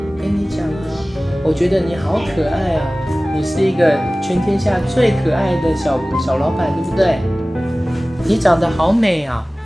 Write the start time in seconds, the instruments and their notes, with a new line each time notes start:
Already playing: fingered electric bass D#2, grand piano G3 G4 A#4
0.19 grand piano D#3 D#4 D#5
0.51 fingered electric bass A#1, grand piano D#3 D#4 D#5
0.67 grand piano G3 G4 A#4
0.83 grand piano G3 G4 A#4
0.99 fingered electric bass A#1
1.15 grand piano C#3 C#4 C#5
1.31 grand piano C#3 C#4 C#5
1.63 grand piano C#3 C#4 C#5
1.78 fingered electric bass D#2, grand piano G3 G4 A#4
2.11 grand piano G3 G4 A#4
2.27 fingered electric bass G#1, bansuri F5
2.43 grand piano D#3 D#4 G4, bansuri G5
2.61 bansuri G#5
2.75 grand piano C3 C4 C5, bansuri A#5
3.06 fingered electric bass D#2, grand piano D#3 D#4 G4
3.25 bansuri G5
3.39 grand piano D#3 D#4 G4, bansuri D#5
3.54 fingered electric bass G2, grand piano C3 C4 C5, bansuri F5
3.73 bansuri G5
3.87 grand piano B2 B3 B4
4.03 grand piano D3 D4 F4
4.35 fingered electric bass D2, grand piano B2 B3 B4
4.67 grand piano B2 B3 B4
4.83 fingered electric bass C2, bansuri F5
4.99 grand piano C3 C4 C5, bansuri G5
5.18 bansuri G#5
5.31 grand piano C3 C4 C5, bansuri A#5
5.63 fingered electric bass G2, grand piano D#3 D#4 G4
5.81 bansuri G5
5.96 grand piano D#3 D#4 G4, bansuri A#5
6.11 fingered electric bass F#2, grand piano C3 C4 C5, bansuri C6
6.29 bansuri A5
6.43 grand piano A2 A3 A4
6.59 grand piano C#3 C#4 E4
6.91 fingered electric bass B1, grand piano A2 A3 A4
7.23 grand piano A2 A3 A4
7.39 fingered electric bass E2
7.55 grand piano B2 B3 B4
7.86 grand piano B2 B3 B4
8.19 fingered electric bass B1, grand piano E3 D#4 E4
8.51 grand piano D#3 D#4 E4
8.67 fingered electric bass D#2, grand piano B2 B3 B4